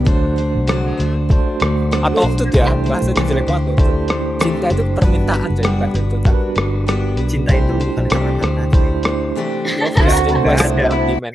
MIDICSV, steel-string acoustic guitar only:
0, 0, Header, 1, 2, 480
1, 0, Start_track
1, 0, Tempo, 619003
1, 52, Time_signature, 4, 2, 24, 8
1, 8680, End_track
2, 0, Start_track
2, 0, Title_t, "Steel-string acoustic guitar"
2, 0, Program_c, 0, 25
2, 38, Note_on_c, 0, 50, 79
2, 43, Note_on_c, 0, 54, 78
2, 48, Note_on_c, 0, 57, 89
2, 53, Note_on_c, 0, 62, 85
2, 54, Note_on_c, 0, 66, 70
2, 58, Note_on_c, 0, 72, 86
2, 269, Note_off_c, 0, 72, 0
2, 278, Note_on_c, 0, 72, 57
2, 280, Note_off_c, 0, 66, 0
2, 285, Note_off_c, 0, 50, 0
2, 287, Note_off_c, 0, 54, 0
2, 289, Note_off_c, 0, 62, 0
2, 289, Note_on_c, 0, 66, 57
2, 290, Note_off_c, 0, 57, 0
2, 298, Note_on_c, 0, 62, 45
2, 308, Note_on_c, 0, 57, 47
2, 519, Note_on_c, 0, 50, 73
2, 520, Note_off_c, 0, 57, 0
2, 524, Note_off_c, 0, 62, 0
2, 525, Note_off_c, 0, 72, 0
2, 527, Note_off_c, 0, 66, 0
2, 528, Note_on_c, 0, 54, 75
2, 529, Note_on_c, 0, 57, 76
2, 533, Note_on_c, 0, 62, 73
2, 536, Note_on_c, 0, 66, 83
2, 540, Note_on_c, 0, 72, 81
2, 746, Note_off_c, 0, 72, 0
2, 755, Note_on_c, 0, 72, 49
2, 758, Note_off_c, 0, 66, 0
2, 766, Note_off_c, 0, 50, 0
2, 768, Note_off_c, 0, 62, 0
2, 768, Note_on_c, 0, 66, 47
2, 770, Note_off_c, 0, 54, 0
2, 770, Note_off_c, 0, 57, 0
2, 778, Note_on_c, 0, 62, 48
2, 787, Note_on_c, 0, 57, 40
2, 989, Note_off_c, 0, 57, 0
2, 998, Note_on_c, 0, 57, 62
2, 1000, Note_off_c, 0, 62, 0
2, 1004, Note_off_c, 0, 72, 0
2, 1009, Note_on_c, 0, 62, 55
2, 1010, Note_off_c, 0, 66, 0
2, 1020, Note_on_c, 0, 66, 58
2, 1028, Note_on_c, 0, 72, 56
2, 1229, Note_off_c, 0, 72, 0
2, 1238, Note_on_c, 0, 72, 50
2, 1241, Note_off_c, 0, 66, 0
2, 1245, Note_off_c, 0, 57, 0
2, 1250, Note_on_c, 0, 66, 45
2, 1251, Note_off_c, 0, 62, 0
2, 1260, Note_on_c, 0, 62, 41
2, 1269, Note_on_c, 0, 57, 44
2, 1482, Note_off_c, 0, 57, 0
2, 1484, Note_on_c, 0, 50, 75
2, 1485, Note_off_c, 0, 72, 0
2, 1487, Note_off_c, 0, 62, 0
2, 1489, Note_off_c, 0, 66, 0
2, 1489, Note_on_c, 0, 54, 72
2, 1491, Note_on_c, 0, 57, 71
2, 1497, Note_on_c, 0, 62, 68
2, 1499, Note_on_c, 0, 66, 82
2, 1502, Note_on_c, 0, 72, 67
2, 1712, Note_off_c, 0, 72, 0
2, 1721, Note_on_c, 0, 72, 56
2, 1722, Note_off_c, 0, 66, 0
2, 1728, Note_off_c, 0, 50, 0
2, 1731, Note_off_c, 0, 54, 0
2, 1731, Note_on_c, 0, 66, 46
2, 1732, Note_off_c, 0, 57, 0
2, 1734, Note_off_c, 0, 62, 0
2, 1743, Note_on_c, 0, 62, 45
2, 1749, Note_on_c, 0, 57, 41
2, 1961, Note_off_c, 0, 57, 0
2, 1963, Note_on_c, 0, 48, 71
2, 1966, Note_off_c, 0, 62, 0
2, 1966, Note_on_c, 0, 52, 76
2, 1967, Note_off_c, 0, 72, 0
2, 1971, Note_on_c, 0, 57, 88
2, 1972, Note_off_c, 0, 66, 0
2, 1975, Note_on_c, 0, 62, 79
2, 1977, Note_on_c, 0, 67, 85
2, 1982, Note_on_c, 0, 72, 79
2, 2190, Note_off_c, 0, 72, 0
2, 2200, Note_on_c, 0, 72, 55
2, 2201, Note_off_c, 0, 67, 0
2, 2208, Note_off_c, 0, 48, 0
2, 2209, Note_off_c, 0, 52, 0
2, 2211, Note_off_c, 0, 57, 0
2, 2211, Note_off_c, 0, 62, 0
2, 2211, Note_on_c, 0, 67, 51
2, 2220, Note_on_c, 0, 62, 49
2, 2230, Note_on_c, 0, 57, 51
2, 2446, Note_off_c, 0, 57, 0
2, 2446, Note_off_c, 0, 72, 0
2, 2447, Note_on_c, 0, 48, 73
2, 2449, Note_off_c, 0, 62, 0
2, 2451, Note_off_c, 0, 67, 0
2, 2451, Note_on_c, 0, 52, 74
2, 2455, Note_on_c, 0, 57, 79
2, 2458, Note_on_c, 0, 62, 78
2, 2462, Note_on_c, 0, 67, 77
2, 2466, Note_on_c, 0, 72, 81
2, 2677, Note_off_c, 0, 72, 0
2, 2686, Note_on_c, 0, 72, 45
2, 2687, Note_off_c, 0, 67, 0
2, 2690, Note_off_c, 0, 48, 0
2, 2692, Note_off_c, 0, 52, 0
2, 2694, Note_off_c, 0, 57, 0
2, 2695, Note_off_c, 0, 62, 0
2, 2696, Note_on_c, 0, 67, 50
2, 2706, Note_on_c, 0, 62, 45
2, 2714, Note_on_c, 0, 57, 35
2, 2912, Note_off_c, 0, 57, 0
2, 2921, Note_off_c, 0, 62, 0
2, 2922, Note_on_c, 0, 57, 57
2, 2929, Note_off_c, 0, 72, 0
2, 2930, Note_off_c, 0, 67, 0
2, 2930, Note_on_c, 0, 62, 64
2, 2939, Note_on_c, 0, 67, 59
2, 2949, Note_on_c, 0, 72, 59
2, 3155, Note_off_c, 0, 72, 0
2, 3164, Note_on_c, 0, 72, 48
2, 3167, Note_off_c, 0, 57, 0
2, 3167, Note_off_c, 0, 67, 0
2, 3171, Note_off_c, 0, 62, 0
2, 3176, Note_on_c, 0, 67, 43
2, 3186, Note_on_c, 0, 62, 46
2, 3195, Note_on_c, 0, 57, 41
2, 3404, Note_off_c, 0, 57, 0
2, 3406, Note_on_c, 0, 48, 74
2, 3407, Note_off_c, 0, 62, 0
2, 3408, Note_off_c, 0, 72, 0
2, 3410, Note_off_c, 0, 67, 0
2, 3410, Note_on_c, 0, 52, 65
2, 3414, Note_on_c, 0, 57, 78
2, 3416, Note_on_c, 0, 62, 80
2, 3419, Note_on_c, 0, 67, 84
2, 3426, Note_on_c, 0, 72, 73
2, 3638, Note_off_c, 0, 72, 0
2, 3647, Note_on_c, 0, 72, 44
2, 3648, Note_off_c, 0, 67, 0
2, 3649, Note_off_c, 0, 48, 0
2, 3651, Note_off_c, 0, 52, 0
2, 3653, Note_off_c, 0, 57, 0
2, 3655, Note_off_c, 0, 62, 0
2, 3657, Note_on_c, 0, 67, 43
2, 3665, Note_on_c, 0, 62, 43
2, 3672, Note_on_c, 0, 57, 36
2, 3887, Note_on_c, 0, 55, 73
2, 3889, Note_off_c, 0, 62, 0
2, 3890, Note_off_c, 0, 72, 0
2, 3892, Note_off_c, 0, 57, 0
2, 3895, Note_off_c, 0, 67, 0
2, 3895, Note_on_c, 0, 59, 76
2, 3898, Note_on_c, 0, 62, 87
2, 3904, Note_on_c, 0, 66, 84
2, 3908, Note_on_c, 0, 71, 78
2, 4110, Note_off_c, 0, 71, 0
2, 4119, Note_on_c, 0, 71, 56
2, 4128, Note_off_c, 0, 66, 0
2, 4130, Note_off_c, 0, 55, 0
2, 4134, Note_off_c, 0, 59, 0
2, 4136, Note_off_c, 0, 62, 0
2, 4137, Note_on_c, 0, 66, 48
2, 4150, Note_on_c, 0, 62, 46
2, 4363, Note_off_c, 0, 62, 0
2, 4365, Note_on_c, 0, 55, 79
2, 4366, Note_off_c, 0, 71, 0
2, 4367, Note_on_c, 0, 59, 69
2, 4368, Note_off_c, 0, 66, 0
2, 4373, Note_on_c, 0, 62, 71
2, 4378, Note_on_c, 0, 66, 81
2, 4383, Note_on_c, 0, 71, 81
2, 4597, Note_off_c, 0, 71, 0
2, 4606, Note_on_c, 0, 71, 52
2, 4609, Note_off_c, 0, 55, 0
2, 4610, Note_off_c, 0, 59, 0
2, 4611, Note_off_c, 0, 66, 0
2, 4613, Note_off_c, 0, 62, 0
2, 4620, Note_on_c, 0, 66, 42
2, 4632, Note_on_c, 0, 62, 41
2, 4841, Note_on_c, 0, 59, 62
2, 4843, Note_off_c, 0, 62, 0
2, 4850, Note_off_c, 0, 71, 0
2, 4852, Note_off_c, 0, 66, 0
2, 4852, Note_on_c, 0, 62, 54
2, 4861, Note_on_c, 0, 66, 58
2, 4869, Note_on_c, 0, 71, 57
2, 5068, Note_off_c, 0, 71, 0
2, 5077, Note_on_c, 0, 71, 52
2, 5086, Note_off_c, 0, 66, 0
2, 5087, Note_off_c, 0, 59, 0
2, 5093, Note_off_c, 0, 62, 0
2, 5095, Note_on_c, 0, 66, 43
2, 5107, Note_on_c, 0, 62, 43
2, 5323, Note_on_c, 0, 55, 68
2, 5325, Note_off_c, 0, 71, 0
2, 5327, Note_off_c, 0, 62, 0
2, 5332, Note_off_c, 0, 66, 0
2, 5334, Note_on_c, 0, 59, 82
2, 5336, Note_on_c, 0, 62, 80
2, 5341, Note_on_c, 0, 66, 67
2, 5345, Note_on_c, 0, 71, 78
2, 5552, Note_off_c, 0, 71, 0
2, 5562, Note_on_c, 0, 71, 46
2, 5568, Note_off_c, 0, 55, 0
2, 5569, Note_off_c, 0, 66, 0
2, 5574, Note_off_c, 0, 59, 0
2, 5575, Note_off_c, 0, 62, 0
2, 5578, Note_on_c, 0, 66, 44
2, 5591, Note_on_c, 0, 62, 42
2, 5802, Note_on_c, 0, 48, 72
2, 5803, Note_off_c, 0, 62, 0
2, 5804, Note_on_c, 0, 52, 72
2, 5808, Note_off_c, 0, 71, 0
2, 5810, Note_on_c, 0, 57, 88
2, 5812, Note_on_c, 0, 62, 79
2, 5815, Note_off_c, 0, 66, 0
2, 5818, Note_on_c, 0, 67, 88
2, 5820, Note_on_c, 0, 72, 82
2, 6036, Note_off_c, 0, 72, 0
2, 6045, Note_on_c, 0, 72, 59
2, 6047, Note_off_c, 0, 67, 0
2, 6048, Note_off_c, 0, 48, 0
2, 6049, Note_off_c, 0, 52, 0
2, 6052, Note_off_c, 0, 57, 0
2, 6053, Note_off_c, 0, 62, 0
2, 6057, Note_on_c, 0, 67, 54
2, 6064, Note_on_c, 0, 62, 49
2, 6073, Note_on_c, 0, 57, 47
2, 6286, Note_on_c, 0, 48, 68
2, 6288, Note_off_c, 0, 57, 0
2, 6290, Note_off_c, 0, 72, 0
2, 6292, Note_off_c, 0, 62, 0
2, 6293, Note_on_c, 0, 52, 68
2, 6295, Note_off_c, 0, 67, 0
2, 6297, Note_on_c, 0, 57, 75
2, 6301, Note_on_c, 0, 62, 70
2, 6304, Note_on_c, 0, 67, 86
2, 6307, Note_on_c, 0, 72, 79
2, 6513, Note_off_c, 0, 72, 0
2, 6522, Note_on_c, 0, 72, 46
2, 6526, Note_off_c, 0, 67, 0
2, 6530, Note_off_c, 0, 48, 0
2, 6533, Note_off_c, 0, 52, 0
2, 6535, Note_off_c, 0, 57, 0
2, 6535, Note_on_c, 0, 67, 42
2, 6538, Note_off_c, 0, 62, 0
2, 6546, Note_on_c, 0, 62, 39
2, 6552, Note_on_c, 0, 57, 45
2, 6756, Note_off_c, 0, 57, 0
2, 6765, Note_on_c, 0, 57, 52
2, 6768, Note_off_c, 0, 72, 0
2, 6770, Note_off_c, 0, 62, 0
2, 6775, Note_off_c, 0, 67, 0
2, 6779, Note_on_c, 0, 62, 55
2, 6786, Note_on_c, 0, 67, 58
2, 6795, Note_on_c, 0, 72, 65
2, 7001, Note_off_c, 0, 72, 0
2, 7010, Note_off_c, 0, 57, 0
2, 7010, Note_on_c, 0, 72, 52
2, 7013, Note_off_c, 0, 67, 0
2, 7016, Note_off_c, 0, 62, 0
2, 7023, Note_on_c, 0, 67, 44
2, 7032, Note_on_c, 0, 62, 47
2, 7040, Note_on_c, 0, 57, 44
2, 7252, Note_off_c, 0, 72, 0
2, 7254, Note_on_c, 0, 48, 73
2, 7257, Note_off_c, 0, 57, 0
2, 7258, Note_off_c, 0, 67, 0
2, 7260, Note_off_c, 0, 62, 0
2, 7260, Note_on_c, 0, 52, 81
2, 7267, Note_on_c, 0, 57, 85
2, 7270, Note_on_c, 0, 62, 70
2, 7272, Note_on_c, 0, 67, 82
2, 7274, Note_on_c, 0, 72, 78
2, 7482, Note_off_c, 0, 72, 0
2, 7492, Note_on_c, 0, 72, 49
2, 7494, Note_off_c, 0, 48, 0
2, 7495, Note_off_c, 0, 67, 0
2, 7497, Note_off_c, 0, 52, 0
2, 7500, Note_off_c, 0, 57, 0
2, 7502, Note_off_c, 0, 62, 0
2, 7504, Note_on_c, 0, 67, 44
2, 7516, Note_on_c, 0, 62, 45
2, 7523, Note_on_c, 0, 57, 36
2, 7733, Note_off_c, 0, 72, 0
2, 7734, Note_off_c, 0, 57, 0
2, 7735, Note_on_c, 0, 50, 65
2, 7739, Note_off_c, 0, 67, 0
2, 7743, Note_on_c, 0, 57, 69
2, 7745, Note_off_c, 0, 62, 0
2, 7752, Note_on_c, 0, 60, 76
2, 7754, Note_on_c, 0, 66, 85
2, 7962, Note_off_c, 0, 66, 0
2, 7971, Note_on_c, 0, 66, 50
2, 7975, Note_off_c, 0, 50, 0
2, 7978, Note_off_c, 0, 60, 0
2, 7979, Note_off_c, 0, 57, 0
2, 7987, Note_on_c, 0, 60, 52
2, 7999, Note_on_c, 0, 57, 45
2, 8212, Note_off_c, 0, 66, 0
2, 8213, Note_on_c, 0, 50, 52
2, 8216, Note_off_c, 0, 57, 0
2, 8221, Note_off_c, 0, 60, 0
2, 8226, Note_on_c, 0, 57, 53
2, 8236, Note_on_c, 0, 60, 48
2, 8243, Note_on_c, 0, 66, 60
2, 8440, Note_off_c, 0, 66, 0
2, 8449, Note_on_c, 0, 66, 44
2, 8454, Note_off_c, 0, 50, 0
2, 8456, Note_off_c, 0, 60, 0
2, 8460, Note_off_c, 0, 57, 0
2, 8465, Note_on_c, 0, 60, 42
2, 8481, Note_on_c, 0, 57, 41
2, 8680, Note_off_c, 0, 57, 0
2, 8680, Note_off_c, 0, 60, 0
2, 8680, Note_off_c, 0, 66, 0
2, 8680, End_track
0, 0, End_of_file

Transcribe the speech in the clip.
Hmm, atau Nuntut ya, bahasanya jelek banget nuntut. Cinta itu permintaan coy, bukan tuntutan. cinta itu bukan karena karena coy. Love is request not demand.